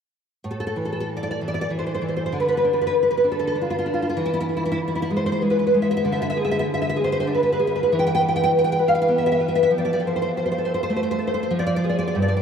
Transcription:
0.44 A2
0.51 A4
0.60 A4
0.67 A4
0.76 E3
0.85 A4
0.92 A4
1.00 A4
1.17 D5
1.23 D5
1.31 D5
1.41 E3
1.48 D5
1.54 D5
1.61 D5
1.70 E3
1.79 C5
1.87 C5
1.94 C5
2.02 E3
2.08 C5
2.16 C5
2.26 C5
2.32 D3
2.40 B4
2.48 B4
2.57 B4
2.64 D4
2.73 B4
2.81 B4
2.87 B4
3.03 B4
3.11 B4
3.17 B4
3.24 D4
3.32 A4
3.39 A4
3.47 A4
3.55 D4
3.62 F4
3.70 F4
3.79 F4
3.86 D4
3.94 F4
4.02 F4
4.09 F4
4.17 E3
4.26 E4
4.34 E4
4.40 E4
4.49 E4
4.57 E4
4.66 E4
4.72 E4
4.88 E4
4.95 E4
5.02 E4
5.10 G#3
5.17 C5
5.26 C5
5.32 C5
5.42 G#3
5.50 B4
5.59 B4
5.67 B4
5.74 G#3
5.82 E5
5.91 E5
5.97 E5
6.05 D3
6.12 E5
6.22 E5
6.30 E5
6.37 G#4
6.45 E5
6.51 E5
6.59 E5
6.74 E5
6.82 E5
6.89 E5
6.96 G#4
7.04 C5
7.12 C5
7.20 C5
7.27 D4
7.35 B4
7.43 B4
7.52 B4
7.59 G#4
7.67 B4
7.76 B4
7.83 B4
7.92 E3
7.99 G5
8.07 G5
8.15 G5
8.21 B4
8.29 G5
8.36 G5
8.44 G5
8.58 G5
8.64 G5
8.72 G5
8.79 B4
8.88 F5
8.95 F5
9.02 F5
9.08 B3
9.18 E5
9.26 E5
9.32 E5
9.40 B4
9.48 E5
9.55 E5
9.63 E5
9.71 F3
9.78 D5
9.85 D5
9.93 D5
10.00 A4
10.07 C5
10.16 C5
10.22 C5
10.37 C5
10.46 C5
10.52 C5
10.58 A4
10.65 C5
10.74 C5
10.83 C5
10.90 A3
10.96 C5
11.03 C5
11.11 C5
11.19 A4
11.27 C5
11.34 C5
11.43 C5
11.51 F3
11.59 D5
11.67 D5
11.76 D5
11.84 G#4
11.89 D5
11.99 D5
12.07 D5
12.15 G2
12.22 D5
12.28 D5
12.37 D5

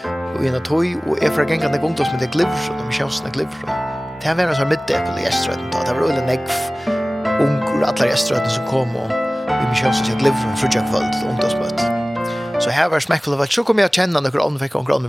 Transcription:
0.04 F2 A4 C5
1.21 A3 C4 F4 E5
1.61 F5
2.01 G5
2.41 D2 A4 F#5
3.67 C2 E5 A5
4.52 E5
4.92 F2 A4 F5
5.32 C3 G5
5.72 F3 A5
6.10 C3 F5
6.49 F5
6.87 A3 D5
7.24 A2 C5 E5
7.61 E3 C5
7.99 A3 D5
8.35 E3 E5
9.09 C4 E5
9.48 D2 A4 F#5
9.85 A2 G5
10.24 D3 A5
10.62 A2 F#5
11.01 F#5
11.39 F#3 D5
11.77 A#2 D5 F5
12.16 F3 C5
12.54 D4 D5

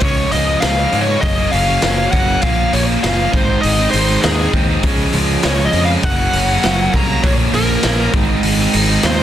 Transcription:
0.00 C#2 C#3 F3 G#3 C#4 C#5, kick, open hi-hat
0.32 C#2 C#3 F3 G#3 C#4 D#5, open hi-hat
0.60 C#2 C#3 F3 G#3 C#4 F5, snare, open hi-hat
0.77 F3 G#3 C#4
0.91 G#2 C#3 F3 G#3 C#4, open hi-hat
1.01 C#5
1.06 F3 G#3 C#4
1.21 F#1 F#2 C#3 F#3 A#3 C#4 D#5, kick, open hi-hat
1.38 F#3 A#3 C#4
1.51 F#1 C#3 F#3 A#3 C#4 F5, open hi-hat
1.67 F#3 A#3 C#4
1.82 F#1 F#2 C#3 F#3 A#3 C#4, snare, open hi-hat
2.12 F#1 C#3 F#3 A#3 C#4 F#5, kick, open hi-hat
2.28 F#3 A#3 C#4
2.42 A#1 A#2 F3 A#3 C#4 F5, kick, open hi-hat
2.73 A#1 A#2 F3 A#3 C#4 C#5, open hi-hat
3.02 F#1 A#2 F3 A#3 C#4 F5, snare, open hi-hat
3.18 F3 A#3 C#4
3.32 G#1 G#2 D#3 G#3 C4 D#4 C5, kick, open hi-hat
3.48 G#3 C4 D#4
3.61 G#1 G#3 D#5, open hi-hat
3.79 G#3 C4 D#4
3.91 G#1 D#3 C5, open hi-hat
3.95 G#3 C4 D#4
4.09 G#3 C4 D#4
4.21 D#2 G#2 D#3 G#3 C4 D#4 G#4, snare, open hi-hat
4.53 D#2 D#3 G#3 C4 D#4, kick, open hi-hat
4.68 G#3 C4 D#4
4.83 C#2 C#3 F3 G#3 C#4, kick, open hi-hat
5.13 C#2 C#3 F3 G#3 C#4, open hi-hat
5.43 C#2 C#3 F3 G#3 C#4 C#5, snare, open hi-hat
5.58 F3 G#3 C#4
5.66 D#5
5.73 F2 C#3 F3 G#3 C#4, open hi-hat
5.85 C#4 F5
5.90 F3 G#3
6.03 F#1 F#2 C#3 F#3 A#3 C#4 F#5, kick, open hi-hat
6.19 F#3 A#3 C#4
6.33 F#1 C#3 F#3 A#3 C#4, open hi-hat
6.49 F#3 A#3 C#4
6.63 F#1 F#2 C#3 F#3 A#3 C#4, snare, open hi-hat
6.92 C2 C#3 F#3 A#3 C#4 A#5, kick, open hi-hat
7.07 F#3 A#3 C#4
7.21 A#1 A#2 F3 A#3 C#4 C#5, kick, open hi-hat
7.52 A#1 A#2 F3 A#3 C#4 A#4, open hi-hat
7.82 A#1 A#2 F3 A#3 C#4, snare, open hi-hat
7.98 F3 A#3 C#4
8.11 G#1 G#2 D#3 G#3 C4 D#4, kick, open hi-hat
8.28 G#3 C4 D#4
8.43 G#1 G#3, open hi-hat
8.59 G#3 C4 D#4
8.73 G#1 D#3 G#3 C4 D#4, open hi-hat
8.87 G#3 C4 D#4
9.03 D#2 G#2 D#3 G#3 C4 D#4 C5, snare, open hi-hat

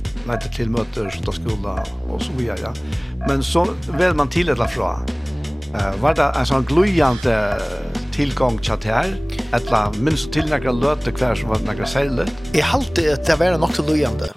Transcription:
0.05 E1, kick, closed hi-hat
0.16 snare
0.33 low woodblock
0.41 closed hi-hat
0.59 F#1
0.77 snare, closed hi-hat
0.95 closed hi-hat
1.05 low woodblock
1.12 E2, closed hi-hat
1.23 kick
1.31 closed hi-hat
1.49 B1, kick, closed hi-hat
1.77 kick, low woodblock
1.85 closed hi-hat
2.21 D2, snare, closed hi-hat
2.38 closed hi-hat
2.57 closed hi-hat
2.75 closed hi-hat
2.92 B1, kick, closed hi-hat
3.21 low woodblock
3.23 low woodblock
3.25 low woodblock
3.26 closed hi-hat, low woodblock
3.47 D2
3.64 snare, closed hi-hat
3.82 B1, closed hi-hat
3.94 low woodblock
4.01 closed hi-hat
4.11 kick
4.18 closed hi-hat
4.36 B1, kick, closed hi-hat
4.65 kick, low woodblock
4.72 closed hi-hat
5.08 D2, snare, closed hi-hat
5.26 closed hi-hat
5.44 closed hi-hat
5.62 closed hi-hat
5.79 B1, kick, closed hi-hat
5.91 snare
6.08 kick, low woodblock
6.16 closed hi-hat
6.34 B1, closed hi-hat
6.51 snare, closed hi-hat, reverse cymbal
6.70 closed hi-hat
6.79 low woodblock
6.87 closed hi-hat
6.98 kick
7.05 closed hi-hat
7.23 E1 B3 E4 G4 D5, kick, closed hi-hat, crash
7.52 kick, low woodblock
7.59 closed hi-hat
7.62 closed hi-hat
7.65 closed hi-hat
7.69 closed hi-hat
7.74 closed hi-hat
7.95 G1, snare, closed hi-hat
8.13 closed hi-hat
8.31 closed hi-hat
8.49 closed hi-hat
8.66 E1, kick, closed hi-hat
8.95 low woodblock
9.03 closed hi-hat
9.21 G1
9.39 snare, closed hi-hat
9.57 E1, closed hi-hat
9.67 low woodblock
9.75 closed hi-hat
9.86 kick
9.93 closed hi-hat
10.11 E1, kick, closed hi-hat
10.39 kick, low woodblock
10.47 closed hi-hat
10.83 G1, snare, closed hi-hat
11.01 closed hi-hat
11.19 closed hi-hat
11.36 closed hi-hat
11.55 E1, kick, closed hi-hat
11.64 snare
11.83 low woodblock
11.91 closed hi-hat
12.09 F#1
12.27 snare, closed hi-hat
12.45 closed hi-hat
12.55 low woodblock
12.62 E2, closed hi-hat
12.73 kick
12.81 closed hi-hat
12.98 B1 F#4 A4, kick, closed hi-hat
13.27 kick, low woodblock
13.34 closed hi-hat
13.70 D2, snare, closed hi-hat
13.89 closed hi-hat
14.06 closed hi-hat
14.24 closed hi-hat

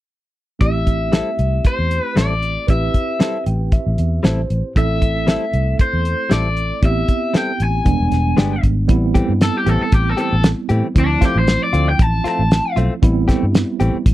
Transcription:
0.59 A1 A3 C4 E4 G4 E5, kick, closed hi-hat
0.87 kick, closed hi-hat
1.12 G3 C4 E4 A4, snare, closed hi-hat
1.39 C2, closed hi-hat
1.65 C5, kick, closed hi-hat
1.79 E2
1.91 closed hi-hat
2.02 B4
2.16 A1 G3 C4 E4 A4 D5, snare, closed hi-hat
2.43 closed hi-hat
2.67 A1 C4 E4 G4 B4 E5, kick, closed hi-hat
2.94 kick, closed hi-hat
3.20 G3 C4 E4 A4, snare, closed hi-hat
3.46 A1 G5, closed hi-hat
3.72 E5, kick, closed hi-hat
3.87 A1
3.98 E2, closed hi-hat
4.23 A1 G3 C4 E4 A4 C5, snare, closed hi-hat
4.50 A1, closed hi-hat
4.75 A1 A3 C4 E4 A4 E5, kick, closed hi-hat
5.02 kick, closed hi-hat
5.27 G3 C4 E4 A4, snare, closed hi-hat
5.53 C2, closed hi-hat
5.79 C5, kick, closed hi-hat
5.93 E2
6.05 closed hi-hat
6.30 A1 G3 C4 E4 A4 D5, snare, closed hi-hat
6.57 closed hi-hat
6.82 A1 B3 C4 E4 G4 E5, kick, closed hi-hat
7.08 kick, closed hi-hat
7.34 G3 C4 E4 A4 G5, snare, closed hi-hat
7.60 A1 G#5, closed hi-hat
7.84 E1 G3 G#3 B3 D4, kick, closed hi-hat
8.00 E1
8.12 E1, snare, closed hi-hat
8.37 G1 G#3 B3 D4 G4, snare, closed hi-hat
8.63 G#1, kick, closed hi-hat
8.88 A1 G3 B3 C4 E4, kick, closed hi-hat
9.15 E3 A3 C4 G4, kick, closed hi-hat
9.29 G2
9.41 A4, snare, closed hi-hat
9.58 G4
9.66 A1 E3 A3 C4 G4 A4, closed hi-hat
9.83 A4
9.92 A1 G4, kick, closed hi-hat
10.09 A4
10.17 E3 A3 C4 G4 A4, closed hi-hat
10.33 A1
10.44 snare, closed hi-hat
10.69 A2 E3 A3 C4 G4, closed hi-hat
10.95 D2 F3 A3 C4 E4, kick, closed hi-hat
10.99 D4
11.21 A3 C4 F4, kick, snare, closed hi-hat
11.25 G4
11.36 A1 C5
11.47 snare, closed hi-hat
11.64 D5
11.73 D2 A3 C4 F4, closed hi-hat
11.89 G5
11.99 A1 A5, kick, closed hi-hat
12.24 A3 C4 F4 A5, muted fingered electric bass stroke, snare, closed hi-hat
12.39 A1
12.51 snare, closed hi-hat
12.76 B1 A3 C4 F4, closed hi-hat
13.02 A1 G3 B3 C4 E4, kick, closed hi-hat
13.28 E3 A3 C4 G4, kick, snare, closed hi-hat
13.43 G2
13.55 snare, closed hi-hat
13.80 A1 E3 A3 C4 G4, closed hi-hat
13.95 muted fingered electric bass stroke
14.06 A1, kick, closed hi-hat

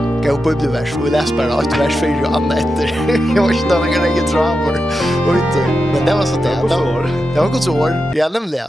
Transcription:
Already playing: A#1 A#3 G4 D5
0.06 A#4
0.23 G4 A#4
0.41 G5
0.58 G4 A#4
0.92 D#2 D#4 F4
1.11 G4
1.27 A#3 A#4
1.45 G4
1.62 D4 D#4 G4 A#4
1.80 D#5
1.95 G4 A4 F5
2.15 G4
2.30 A#3 C4 D#4
2.48 D#5
2.63 G4
2.97 D#2 A#3 D#4 G4
3.15 G4
3.31 A#3 A#4 C5
3.48 G4
3.65 D4 D#4 G4
3.83 D#5
3.99 G4 F5
4.17 G4
4.34 D#4 A#4
4.50 D#5
4.66 G4 D5
4.99 F1 F2 F4 G4 C5
5.17 C5
5.33 G3 A#4 F5
5.49 C5
5.66 D#4 F4 G4 C5
5.83 G5
5.99 G4 C5 F5
6.17 C5
6.33 D4 F4 G4 A4
6.51 G5
6.68 F4 A#4 C5
7.03 F2 C4 F4 C5
7.40 G3 F5
7.58 C5
7.74 F4 G4 F5

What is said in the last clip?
gå bibelvers vi läs bare 8 vers 4 og annat etter. Jeg var ikke noen grej draver. Och. Men det var så det. Det var godt år. Det var godt år. Ja, nemlig.